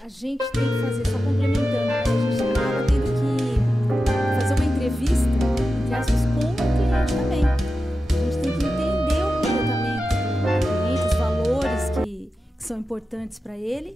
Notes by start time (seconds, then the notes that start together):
0.39 C5
0.53 A#2 A#3 D4 A4 A#4 C5, kick, ride
1.04 G2 A#3 D4 A4 C5, kick, hi-hat pedal, ride
1.40 A4
1.54 A2 A#3 D4 A4 C5 D5, kick, ride
1.88 D4 A#4 C5 A5
2.05 A#2 A#3 D4 A4 C5, kick, hi-hat pedal, ride
2.39 G#3 C4 D#4 G4, muted upright bass stroke, ride
2.55 C3 F3 C4 D#4 G#4 A#4 C5 F5, kick, ride
2.59 G#4
2.88 G#4, kick, ride
3.05 B2 F3 C4 D#4 G#4, hi-hat pedal
3.39 ride
3.56 A#2 G#3 D4 G4, kick
3.90 C4 D4 G4 G#4
4.06 G2 A#2 G#3 D4 G4 C5 G5, kick, hi-hat pedal, ride
4.40 ride
4.57 D#2 D#3 A#3 C4 G4, kick, ride
5.06 C2 D#3 A#3 C4 G4, kick, hi-hat pedal, ride
5.41 A#3 C4 F4 G4, ride
5.57 A1 D#3 A#3 C4 G4, kick, ride
5.92 D#4 A#4 C5 G5
6.08 A#1 D#3 A#3 C4 G4, kick, hi-hat pedal, ride
6.41 ride
6.58 B1 G3 B3 D4 D#4 F4 B4, kick, ride
6.91 F4 B4 D#5 G5
7.08 C2 G3 D#4 F4 B4, kick, hi-hat pedal, ride
7.42 F4 B4 D#5 G5, kick
7.59 D2 G3 D#4 F4 B4, kick, ride
8.09 D#2 G3 D#4 F4 B4, kick, hi-hat pedal, ride
8.44 D5, ride
8.60 C2 C4 D#4 A#4 D5 D#5, kick, ride
9.10 D2 C4 D#4 A#4 D5, kick, hi-hat pedal, ride
9.43 A#3 D4 D#4 G4 G5, snare, ride
9.60 A2 C4 D#4 A#4 D5
9.98 F5
10.10 G2 C4 D#4 A#4 D5, kick, hi-hat pedal, ride
10.44 C4 D#4 F#4 C5 D#5 F5 A5
10.61 F2 F3 F#4 A4 D#5, kick, ride
10.95 snare
11.10 D#2 F3 F#4 A4 D#5, kick, hi-hat pedal, ride
11.45 ride
11.61 D2 F3 F#4 A4 D#5 F5 A5, kick, ride
11.96 C4 D#4 F#4 A4